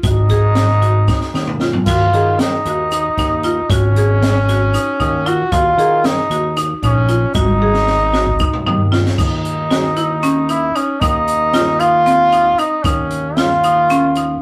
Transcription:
0.03 1.12 G#1 loud
0.03 1.57 D#4 loud
0.03 0.21 F#4 medium
0.03 kick loud
0.03 closed hi-hat medium
0.03 shaker medium
0.29 0.63 G#4 medium
0.29 kick medium
0.29 snare soft
0.29 closed hi-hat medium
0.55 snare loud
0.55 closed hi-hat medium
0.82 0.99 F#4 medium
0.82 closed hi-hat medium
1.08 1.25 D#4 medium
1.08 kick loud
1.08 snare medium
1.08 shaker medium
1.21 snare soft
1.34 1.78 D#2 medium
1.34 1.52 D#4 medium
1.34 snare medium
1.47 mid tom medium
1.60 1.78 F4 medium
1.60 snare medium
1.73 floor tom medium
1.86 2.09 D#2 loud
1.86 2.41 F4 medium
1.86 2.04 F#4 medium
1.86 kick loud
1.86 closed hi-hat medium
1.86 crash medium
1.86 shaker medium
2.13 2.57 D#3 loud
2.13 2.47 G#4 medium
2.13 closed hi-hat medium
2.39 3.72 D#4 medium
2.39 snare loud
2.39 closed hi-hat medium
2.65 3.09 D#2 medium
2.65 2.83 F#4 medium
2.65 closed hi-hat medium
2.91 3.08 D#4 medium
2.91 closed hi-hat medium
2.91 shaker medium
3.18 3.61 D#2 medium
3.18 3.35 D#4 medium
3.18 kick medium
3.18 snare soft
3.18 closed hi-hat medium
3.43 3.61 F4 medium
3.43 closed hi-hat medium
3.69 4.78 G#1 medium
3.69 5.28 C#4 loud
3.69 3.87 F#4 medium
3.69 kick loud
3.69 closed hi-hat medium
3.69 shaker medium
3.96 4.30 G#4 medium
3.96 closed hi-hat medium
4.22 snare loud
4.22 closed hi-hat medium
4.49 4.65 F#4 medium
4.49 snare soft
4.49 closed hi-hat medium
4.74 4.91 D#4 medium
4.74 closed hi-hat medium
4.74 shaker medium
5.00 5.44 D#2 medium
5.00 5.17 D#4 medium
5.00 kick medium
5.00 closed hi-hat medium
5.26 5.43 F4 medium
5.26 5.54 F#4 loud
5.26 closed hi-hat soft
5.52 5.74 D#2 loud
5.52 6.07 F4 loud
5.52 5.69 F#4 medium
5.52 kick loud
5.52 closed hi-hat medium
5.52 shaker medium
5.77 6.21 D#3 loud
5.77 6.11 G#4 medium
5.77 closed hi-hat medium
6.04 6.57 D#4 loud
6.04 snare loud
6.04 closed hi-hat medium
6.30 6.74 D#2 medium
6.30 6.47 F#4 medium
6.30 closed hi-hat medium
6.56 6.74 D#4 medium
6.56 closed hi-hat medium
6.56 shaker medium
6.83 7.26 A#1 medium
6.83 7.32 C#4 loud
6.83 7.00 D#4 medium
6.83 kick medium
6.83 closed hi-hat medium
7.08 7.25 F4 medium
7.08 closed hi-hat medium
7.34 8.44 G#1 loud
7.34 8.88 D#4 loud
7.34 7.52 F#4 medium
7.34 kick loud
7.34 high tom medium
7.34 shaker medium
7.48 high tom medium
7.62 7.95 G#4 medium
7.74 snare medium
7.87 snare medium
8.13 8.30 F#4 medium
8.13 snare medium
8.13 shaker soft
8.27 kick medium
8.39 8.56 D#4 medium
8.39 kick loud
8.39 shaker medium
8.53 mid tom medium
8.66 9.10 D#2 loud
8.66 8.83 D#4 medium
8.66 floor tom medium
8.92 9.08 F4 medium
8.92 snare medium
9.06 snare medium
9.18 10.71 D#2 medium
9.18 10.52 D#4 medium
9.18 9.51 D#4 medium
9.18 kick loud
9.18 crash loud
9.18 shaker medium
9.45 closed hi-hat medium
9.71 9.87 F#4 medium
9.71 snare loud
9.71 closed hi-hat medium
9.71 shaker soft
9.96 10.13 E4 medium
9.96 closed hi-hat medium
10.23 10.40 C#4 medium
10.23 closed hi-hat medium
10.23 shaker medium
10.49 10.66 D#4 medium
10.49 10.77 E4 medium
10.49 closed hi-hat medium
10.76 11.02 C#4 medium
10.76 10.92 D#4 medium
10.76 closed hi-hat medium
10.76 shaker soft
11.00 12.54 D#2 loud
11.00 11.81 D#4 loud
11.00 11.35 D#4 medium
11.00 kick loud
11.00 closed hi-hat medium
11.00 shaker medium
11.28 closed hi-hat medium
11.53 11.71 F4 medium
11.53 snare loud
11.53 closed hi-hat medium
11.80 11.97 D#4 medium
11.80 12.60 F4 loud
11.80 closed hi-hat medium
12.06 12.23 C4 medium
12.06 closed hi-hat medium
12.06 shaker medium
12.32 12.49 D#4 medium
12.32 closed hi-hat medium
12.58 12.85 D#4 loud
12.58 12.76 D#4 medium
12.58 closed hi-hat medium
12.58 shaker soft
12.83 14.37 D#2 loud
12.83 13.39 C#4 medium
12.83 13.18 D#4 medium
12.83 kick loud
12.83 closed hi-hat medium
12.83 shaker medium
13.10 closed hi-hat medium
13.37 14.41 F4 loud
13.37 13.54 F4 medium
13.37 snare loud
13.37 closed hi-hat medium
13.37 shaker soft
13.63 13.80 D#4 medium
13.63 closed hi-hat medium
13.90 14.07 C#4 medium
13.90 closed hi-hat medium
13.90 shaker medium
14.15 14.33 D#4 medium
14.15 closed hi-hat medium

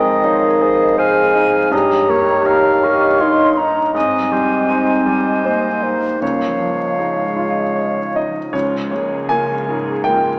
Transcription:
0.00 1.68 F2 soft
0.00 1.75 F2 soft
0.00 1.75 F3 soft
0.00 0.47 G#3 soft
0.00 1.46 G#3 soft
0.00 1.22 D#4 soft
0.00 1.75 F4 soft
0.00 0.98 A#4 medium
0.00 0.27 D#5 soft
0.00 0.73 D#5 soft
0.00 0.98 D#5 soft
0.00 0.27 G5 soft
0.24 0.83 D#4 soft
0.24 0.64 C#5 soft
0.24 1.00 F5 soft
0.24 1.75 C6 soft
0.50 1.75 G#4 soft
0.61 1.20 G#4 soft
0.61 0.98 C5 soft
0.74 2.94 D#5 soft
0.98 1.71 G#4 medium
0.98 1.57 C5 soft
0.98 1.75 C5 soft
0.98 1.71 C5 soft
0.98 1.35 F5 soft
0.98 1.72 G#5 soft
1.23 2.20 D#4 soft
1.35 1.72 D#4 soft
1.35 1.74 F5 soft
1.47 1.75 G#3 soft
1.71 3.90 G2 soft
1.71 3.98 G2 soft
1.71 3.21 G4 medium
1.71 3.23 C#5 soft
1.71 2.11 D#5 soft
1.71 2.45 A#5 soft
1.97 3.68 A#3 soft
2.08 2.68 A#3 soft
2.08 2.47 C#5 soft
2.21 3.44 D#4 soft
2.46 3.06 D#4 soft
2.46 3.19 C#5 soft
2.46 3.66 F5 soft
2.46 2.85 A#5 soft
2.72 3.98 A#4 soft
2.83 3.43 A#4 soft
2.83 3.22 C#6 soft
2.95 5.19 D#5 soft
3.20 3.58 D#4 medium
3.20 3.80 C#5 soft
3.20 3.98 C#5 soft
3.20 5.17 D#5 soft
3.20 3.59 C6 soft
3.45 4.44 D#4 soft
3.57 3.94 D#4 soft
3.57 3.95 A#5 soft
3.70 3.98 A#3 soft
3.94 6.24 G#2 soft
3.94 6.17 G#2 soft
3.94 5.41 C4 medium
3.94 4.34 D#5 soft
3.94 5.89 G#5 soft
4.19 5.94 G3 soft
4.31 4.92 G3 soft
4.31 4.70 C5 soft
4.45 5.68 D#4 soft
4.69 5.29 D#4 soft
4.69 5.44 C5 soft
4.69 6.19 C5 soft
5.06 5.67 G3 soft
5.20 7.49 D#5 soft
5.45 6.19 A#3 soft
5.45 6.06 C5 soft
5.45 6.24 C5 soft
5.45 5.85 D#5 soft
5.83 6.21 D#4 soft
5.83 6.24 C5 soft
5.95 6.24 G3 soft
6.20 8.50 C#2 soft
6.20 8.52 C#3 soft
6.20 6.97 A#3 soft
6.20 8.16 C#5 soft
6.20 8.21 C#5 soft
6.20 8.16 F5 soft
6.47 8.26 F3 soft
6.60 7.22 F3 soft
6.73 8.01 D#4 soft
6.98 8.14 G#3 soft
6.98 7.61 D#4 soft
6.98 7.75 C#5 soft
7.25 9.68 F4 soft
7.36 7.99 F4 soft
7.50 8.56 D#5 soft
7.76 8.38 C#5 soft
7.76 10.38 C#5 soft
8.02 8.57 D#4 soft
8.14 8.53 D#4 soft
8.14 8.51 D#5 soft
8.28 10.38 F3 soft
8.53 10.38 C#2 soft
8.53 10.38 C#3 soft
8.53 8.89 G#3 soft
8.53 8.89 F4 soft
8.53 8.90 C#5 soft
8.91 10.05 G#3 soft
8.91 9.30 A#3 soft
8.91 9.31 G#4 soft
8.91 9.53 C#5 soft
9.29 9.68 G#3 soft
9.29 9.90 A#3 soft
9.29 10.38 A#3 soft
9.29 9.68 F4 soft
9.29 10.00 G#5 soft
9.68 10.27 G#2 soft
9.68 10.05 A#3 soft
9.68 10.38 F4 soft
9.68 10.05 G#4 soft
10.04 10.38 G#3 soft
10.04 10.38 A#3 soft
10.04 10.38 F4 soft
10.04 10.38 G5 soft

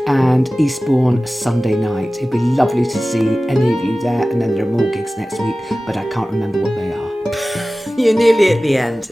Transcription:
0.00 0.80 G#4 medium
0.00 0.51 A#4 medium
0.21 0.75 F3 medium
0.51 1.40 C5 medium
0.81 1.71 G#4 medium
1.11 1.66 A#2 medium
1.41 2.32 C5 medium
1.72 2.62 G#4 medium
2.03 2.58 F3 medium
2.33 2.95 A#4 medium
2.63 2.91 G#4 medium
2.93 3.49 D#3 medium
2.93 3.86 A#3 soft
2.93 3.24 C#4 soft
2.93 3.55 F4 loud
3.25 6.59 C#4 soft
3.56 5.32 A#4 loud
3.87 4.42 A#3 medium
4.18 4.47 G4 soft
4.48 4.77 G4 soft
4.78 5.34 D#3 medium
4.78 5.94 G4 medium
5.32 5.39 A4 medium
5.39 5.69 A#4 medium
5.71 6.26 A#3 medium
5.71 6.63 A#4 medium
6.02 6.31 G4 soft
6.32 6.52 G4 medium
6.54 6.62 G4 medium
6.63 7.18 A#2 medium
6.63 7.86 G#4 loud
6.95 7.25 F4 soft
7.25 8.16 D5 loud
7.55 8.10 F3 medium
7.86 8.78 D4 soft
8.17 9.03 A#4 medium
8.48 9.02 A#2 medium
8.79 9.03 D4 soft

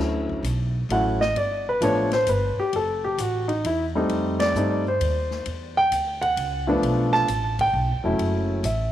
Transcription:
0.00 0.41 D2 medium
0.00 0.42 D2 medium
0.00 0.42 F#3 soft
0.00 0.42 A3 soft
0.00 0.42 C#4 soft
0.00 0.42 E4 medium
0.00 snare soft
0.29 kick soft
0.43 0.88 B1 medium
0.43 hi-hat pedal medium
0.43 ride medium
0.89 1.34 A1 medium
0.89 1.18 F#3 medium
0.89 1.18 A3 soft
0.89 1.18 C#4 soft
0.89 1.18 E4 medium
0.89 1.20 F#5 medium
0.89 ride medium
1.21 1.36 D#5 medium
1.21 snare medium
1.35 1.79 G1 medium
1.35 1.66 D5 medium
1.35 ride medium
1.69 1.82 B4 medium
1.81 2.25 A1 medium
1.81 2.09 F3 medium
1.81 2.09 A3 medium
1.81 2.09 B3 medium
1.81 2.09 D4 medium
1.81 2.12 C#5 medium
1.81 hi-hat pedal medium
1.81 ride medium
2.11 2.27 C5 medium
2.11 snare medium
2.11 ride soft
2.27 2.55 G1 medium
2.27 2.57 B4 medium
2.27 hi-hat pedal medium
2.27 ride medium
2.57 2.73 G4 medium
2.57 muted upright bass stroke soft
2.73 3.17 F#1 medium
2.73 3.04 A4 medium
2.73 ride medium
3.04 3.18 G4 medium
3.18 3.62 A1 medium
3.18 3.48 F#4 medium
3.18 hi-hat pedal soft
3.18 ride medium
3.48 3.63 D#4 medium
3.48 ride soft
3.65 4.08 E2 medium
3.65 3.84 E4 medium
3.65 ride medium
3.95 4.52 G3 medium
3.95 4.53 A3 medium
3.95 4.53 C4 medium
3.95 4.53 D#4 medium
4.09 4.54 F2 medium
4.09 ride medium
4.40 4.82 D5 medium
4.40 snare medium
4.40 ride medium
4.55 4.99 G2 medium
4.55 4.83 G3 medium
4.55 4.83 A3 soft
4.55 4.83 C4 soft
4.55 4.83 D#4 medium
4.55 hi-hat pedal medium
4.88 5.44 C5 medium
5.00 5.45 D#2 medium
5.00 ride medium
5.31 snare soft
5.46 5.90 E2 medium
5.46 ride medium
5.77 6.19 G5 medium
5.91 6.36 D2 medium
5.91 hi-hat pedal medium
5.91 ride medium
6.22 6.79 F#5 medium
6.22 ride soft
6.36 6.81 C#2 medium
6.36 ride medium
6.67 7.25 F3 medium
6.67 7.25 A3 medium
6.67 7.26 B3 medium
6.67 7.26 D4 medium
6.82 7.27 B1 medium
6.82 ride medium
7.13 7.55 A5 loud
7.13 snare soft
7.28 7.72 A1 medium
7.28 hi-hat pedal soft
7.28 ride medium
7.59 8.17 G5 medium
7.59 kick medium
7.59 ride medium
7.73 7.91 B1 medium
7.89 8.03 G1 medium
8.04 8.18 F1 medium
8.04 8.62 F#3 medium
8.04 8.62 A3 medium
8.04 8.62 C#4 medium
8.04 8.63 E4 medium
8.19 8.62 F#1 medium
8.19 ride medium
8.63 8.91 A1 medium
8.63 8.91 E5 medium
8.63 hi-hat pedal medium
8.63 ride medium

